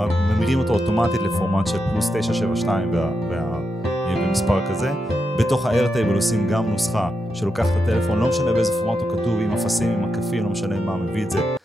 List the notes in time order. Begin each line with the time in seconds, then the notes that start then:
Already playing: F3
0.06 F2 A4
0.38 F3 A#4
0.74 C5
1.04 C5
1.33 G2
1.65 A2 G4
1.96 A#2
2.28 F3
2.61 D4
2.93 G4
3.22 A#4
3.54 G4
3.84 C3 G4
4.15 G3 F4
4.47 G4
4.79 A4
5.09 D3 C5
5.40 C3
5.71 A#2 D5
6.03 F3
6.35 D4
6.67 G4
7.30 G4
7.60 F2 F3 D4
7.64 A4
7.92 F3 A#4
8.25 C5
8.55 C5
8.88 F4
9.18 G4
9.49 A#2 F3 D4
9.81 F3
10.76 A#4
11.07 G4
11.31 G4
11.37 C3 D4 A4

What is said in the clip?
ממירים אותו אוטומטית לפורמט של פלוס 972 וה, וה, אה, ומספר כזה. בתוך ה-Airtable עושים גם נוסחה שלוקחת את הטלפון, לא משנה באיזה פורמט הוא כתוב, עם אפסים, עם מקפים, לא משנה מה מביא את זה,